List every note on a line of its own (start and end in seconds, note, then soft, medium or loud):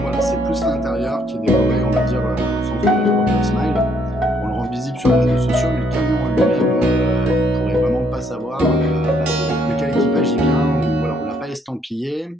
0.00 1.06 A#1 medium
0.00 1.45 A#1 soft
0.00 1.45 A#2 soft
0.00 1.47 E3 soft
0.00 1.50 A#3 medium
0.00 1.57 A#3 soft
0.00 0.12 C#4 medium
0.00 1.50 C#4 soft
0.00 1.50 E4 soft
0.00 1.48 B4 medium
0.00 0.18 C#5 medium
0.00 0.18 D#5 medium
0.13 1.48 C#4 medium
0.18 0.62 C#5 medium
0.62 1.23 E5 medium
1.46 5.00 B1 soft
1.46 2.84 B1 medium
1.46 5.00 B2 soft
1.46 2.37 F#3 medium
1.46 2.64 G#3 medium
1.46 2.65 D#4 soft
1.46 2.38 D#4 medium
1.46 1.51 F#4 soft
1.46 2.65 B4 medium
1.53 2.82 F#4 medium
1.53 1.93 C#5 medium
1.92 2.37 B3 soft
1.92 2.86 D#5 medium
2.37 2.82 F#3 soft
2.37 3.27 B3 soft
2.37 3.28 D#4 soft
2.83 3.27 F#3 soft
2.83 3.02 G#3 medium
2.83 3.02 D#4 soft
2.83 3.02 F#4 soft
2.83 3.02 G#4 medium
2.87 3.76 F#5 loud
3.04 4.60 D#3 medium
3.04 4.60 G#3 medium
3.04 4.60 F#4 medium
3.04 4.60 G#4 medium
3.27 4.62 B1 medium
3.27 5.05 F#3 soft
3.27 5.14 B3 soft
3.27 4.22 D#4 medium
3.75 4.19 E5 medium
4.22 4.81 F#5 medium
5.04 6.40 B1 medium
5.04 8.56 B1 soft
5.04 8.56 B2 medium
5.04 6.21 D#3 medium
5.04 6.21 F#3 medium
5.04 5.92 F#3 medium
5.04 6.21 B3 medium
5.04 5.08 B4 medium
5.09 6.36 B4 medium
5.09 5.53 E5 medium
5.49 5.92 B3 soft
5.53 6.36 D#5 medium
5.93 6.37 F#3 soft
5.93 6.81 B3 soft
5.93 6.82 D#4 medium
6.37 6.57 F#3 medium
6.37 6.81 F#3 soft
6.37 6.57 B3 medium
6.37 6.57 D#4 medium
6.37 6.57 B4 medium
6.41 7.31 C#5 loud
6.59 8.15 F#3 medium
6.59 8.16 B3 medium
6.59 8.16 D#4 medium
6.59 7.28 B4 medium
6.81 8.17 B1 medium
6.81 8.69 F#3 medium
6.81 8.59 B3 medium
6.81 7.25 D#4 medium
7.26 8.69 D#4 medium
7.26 7.73 B4 medium
7.74 8.36 B4 medium
8.59 9.96 D#2 medium
8.59 11.26 D#2 soft
8.59 11.26 D#3 soft
8.59 9.77 F#3 medium
8.59 9.47 A#3 medium
8.59 9.78 C#4 soft
8.59 9.78 D#4 soft
8.59 9.49 F#4 soft
8.59 9.28 A#4 medium
8.65 10.37 F#4 medium
8.65 9.08 D#5 medium
9.04 9.26 B3 soft
9.08 9.27 C#5 medium
9.26 9.48 C#4 soft
9.26 9.94 A#4 medium
9.49 9.91 A#3 soft
9.49 10.37 C#4 soft
9.49 10.38 F#4 soft
9.93 10.14 F#3 medium
9.93 10.37 A#3 soft
9.93 10.14 C#4 medium
9.93 10.14 D#4 soft
9.93 10.14 A#4 medium
9.97 10.37 G#4 medium
10.15 11.29 F#3 medium
10.15 10.41 C#4 soft
10.15 11.29 D#4 soft
10.15 11.29 A#4 medium
10.38 11.07 D#2 medium
10.38 11.38 A#3 soft
10.38 11.38 C#4 soft
10.38 10.81 F#4 medium
10.42 11.56 C#4 soft
10.42 11.56 F#4 medium
10.82 11.37 F#4 medium